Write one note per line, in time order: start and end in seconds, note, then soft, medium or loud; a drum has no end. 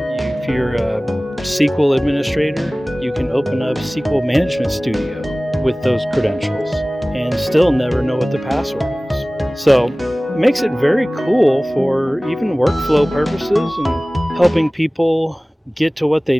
0.00 3.12 C#3 medium
0.00 0.47 D#3 medium
0.00 0.48 C#4 medium
0.00 0.45 D#4 medium
0.00 0.49 D#4 medium
0.00 0.49 B4 medium
0.00 0.50 D#5 loud
0.19 0.31 C#2 loud
0.19 0.35 G#3 medium
0.19 snare loud
0.49 0.86 F#1 loud
0.49 3.13 A3 medium
0.49 1.44 C#4 medium
0.49 3.13 F#4 medium
0.49 1.44 F#4 medium
0.49 1.44 A4 medium
0.49 1.08 B4 loud
0.78 0.94 F#3 medium
0.78 kick loud
0.78 closed hi-hat medium
1.08 1.21 F#2 loud
1.08 1.24 G#3 medium
1.08 1.36 B4 medium
1.08 closed hi-hat medium
1.38 1.50 F#1 medium
1.38 1.53 A3 medium
1.38 1.93 C#5 loud
1.38 snare loud
1.38 closed hi-hat medium
1.67 1.80 F#2 medium
1.67 1.83 C#4 medium
1.67 2.37 C#4 medium
1.67 2.37 F#4 medium
1.67 2.37 A4 medium
1.67 closed hi-hat medium
1.97 2.10 F#1 loud
1.97 2.13 F#4 loud
1.97 2.88 C#5 loud
1.97 kick medium
1.97 closed hi-hat medium
2.27 2.39 F#1 loud
2.27 2.42 F#3 medium
2.27 kick medium
2.27 closed hi-hat medium
2.56 2.69 F#1 loud
2.56 2.72 G#3 medium
2.56 snare loud
2.56 closed hi-hat medium
2.71 3.01 C#4 medium
2.71 3.01 F#4 medium
2.71 3.01 A4 medium
2.86 2.99 F#1 medium
2.86 3.45 B4 loud
2.86 closed hi-hat medium
3.16 3.28 G#1 loud
3.16 9.95 D#3 medium
3.16 3.32 D#3 medium
3.16 7.87 B3 medium
3.16 3.46 B3 medium
3.16 3.46 D#4 medium
3.16 9.95 G#4 medium
3.16 3.46 G#4 medium
3.16 kick loud
3.16 closed hi-hat medium
3.46 3.58 G#2 loud
3.46 3.61 G#3 medium
3.46 4.07 B4 loud
3.46 closed hi-hat medium
3.61 4.30 B3 medium
3.61 4.30 D#4 medium
3.61 4.30 G#4 medium
3.75 3.88 G#1 loud
3.75 3.91 B3 medium
3.75 snare loud
3.75 closed hi-hat medium
4.05 4.18 G#2 loud
4.05 4.21 D#4 medium
4.05 4.34 D#5 loud
4.05 kick medium
4.05 closed hi-hat medium
4.35 4.47 G#1 loud
4.35 4.90 C#5 loud
4.35 4.50 D#5 loud
4.35 kick loud
4.35 closed hi-hat medium
4.64 4.77 G#1 loud
4.64 4.80 D#3 medium
4.64 5.24 B3 medium
4.64 5.24 D#4 medium
4.64 5.24 G#4 medium
4.64 kick medium
4.64 closed hi-hat medium
4.94 5.07 G#1 loud
4.94 5.10 G#3 medium
4.94 5.26 B4 medium
4.94 snare loud
4.94 closed hi-hat medium
5.24 5.36 F#1 loud
5.24 5.83 D#5 loud
5.24 closed hi-hat medium
5.54 5.66 G#1 loud
5.54 5.69 D#3 medium
5.54 6.13 B3 medium
5.54 6.13 D#4 medium
5.54 6.13 G#4 medium
5.54 kick loud
5.54 closed hi-hat medium
5.83 5.96 G#2 medium
5.83 5.99 G#3 medium
5.83 6.39 D#5 loud
5.83 closed hi-hat medium
6.13 6.25 G#1 loud
6.13 6.29 B3 medium
6.13 snare loud
6.13 closed hi-hat medium
6.43 6.55 G#2 loud
6.43 7.12 B3 medium
6.43 7.12 D#4 medium
6.43 6.58 D#4 medium
6.43 7.12 B4 medium
6.43 6.74 E5 loud
6.43 closed hi-hat medium
6.73 6.85 G#1 loud
6.73 6.88 D#5 loud
6.73 7.33 D#5 loud
6.73 kick loud
6.73 closed hi-hat medium
7.02 7.15 G#1 loud
7.02 7.18 D#3 medium
7.02 kick medium
7.02 closed hi-hat medium
7.32 7.44 G#1 loud
7.32 7.47 G#3 medium
7.32 7.54 C#5 medium
7.32 snare loud
7.32 closed hi-hat medium
7.47 7.77 B3 medium
7.47 7.77 D#4 medium
7.47 7.77 F#4 medium
7.55 7.63 D#5 medium
7.62 7.74 B1 medium
7.62 8.20 C#5 loud
7.62 closed hi-hat medium
7.91 8.04 C#2 loud
7.91 8.07 D#3 medium
7.91 9.97 C#4 medium
7.91 8.21 C#4 medium
7.91 8.21 D#4 medium
7.91 8.21 G#4 medium
7.91 kick loud
7.91 closed hi-hat medium
8.21 8.33 C#3 medium
8.21 8.37 G#3 medium
8.21 8.76 C#5 loud
8.21 closed hi-hat medium
8.36 9.05 C#4 medium
8.36 9.05 D#4 medium
8.36 9.05 G#4 medium
8.51 8.63 C#2 loud
8.51 8.66 C#4 medium
8.51 snare loud
8.51 closed hi-hat medium
8.80 8.93 C#3 loud
8.80 8.96 D#4 medium
8.80 9.08 E5 loud
8.80 kick medium
8.80 closed hi-hat medium
9.10 9.23 C#2 loud
9.10 9.26 D#5 loud
9.10 9.66 D#5 loud
9.10 kick medium
9.10 closed hi-hat medium
9.40 9.52 C#2 loud
9.40 9.55 D#3 medium
9.40 9.99 C#4 medium
9.40 9.98 D#4 medium
9.40 9.99 G#4 medium
9.40 kick medium
9.40 closed hi-hat medium
9.69 9.82 C#2 loud
9.69 9.85 G#3 medium
9.69 9.83 C#5 medium
9.69 snare loud
9.69 closed hi-hat medium
9.99 10.12 B1 medium
9.99 12.64 D#3 medium
9.99 10.94 B3 medium
9.99 12.64 B3 medium
9.99 12.64 C#4 medium
9.99 10.94 D#4 medium
9.99 10.94 F#4 medium
9.99 12.64 F#4 medium
9.99 10.55 B4 medium
9.99 open hi-hat medium
10.29 10.44 F#3 medium
10.59 10.74 B3 medium
10.59 11.14 B4 loud
10.88 11.04 C#4 medium
11.18 11.88 B3 medium
11.18 11.88 D#4 medium
11.18 11.34 D#4 medium
11.18 11.88 F#4 medium
11.18 12.33 D#5 loud
11.48 11.63 F#4 loud
11.77 11.93 F#3 medium
12.07 12.23 B3 medium
12.22 12.52 B3 medium
12.22 12.52 D#4 medium
12.22 12.52 F#4 loud
12.66 12.79 E2 loud
12.66 12.82 E3 medium
12.66 12.96 B3 medium
12.66 12.96 E4 medium
12.66 12.96 G#4 medium
12.66 13.22 E6 loud
12.66 kick loud
12.66 closed hi-hat medium
12.66 crash loud
12.66 impact medium
12.96 13.09 E3 loud
12.96 13.12 G#3 medium
12.96 closed hi-hat medium
13.11 13.31 B3 medium
13.11 13.31 E4 medium
13.11 13.31 G#4 medium
13.26 13.38 E2 loud
13.26 13.41 B3 medium
13.26 snare loud
13.26 closed hi-hat medium
13.41 13.71 B3 medium
13.41 13.71 E4 medium
13.41 13.71 F#4 medium
13.56 13.68 E3 loud
13.56 13.71 E4 medium
13.56 13.87 C#6 loud
13.56 closed hi-hat medium
13.85 13.98 E2 loud
13.85 14.15 B3 medium
13.85 14.15 E4 medium
13.85 14.15 G#4 medium
13.85 14.01 E5 loud
13.85 14.15 B5 loud
13.85 kick loud
13.85 closed hi-hat medium
14.15 14.27 E2 loud
14.15 14.31 E3 medium
14.15 14.71 B5 medium
14.15 kick medium
14.15 closed hi-hat medium
14.30 14.60 B3 medium
14.30 14.60 E4 medium
14.30 14.60 G#4 medium
14.45 14.57 E2 loud
14.45 14.60 G#3 medium
14.45 snare loud
14.45 closed hi-hat medium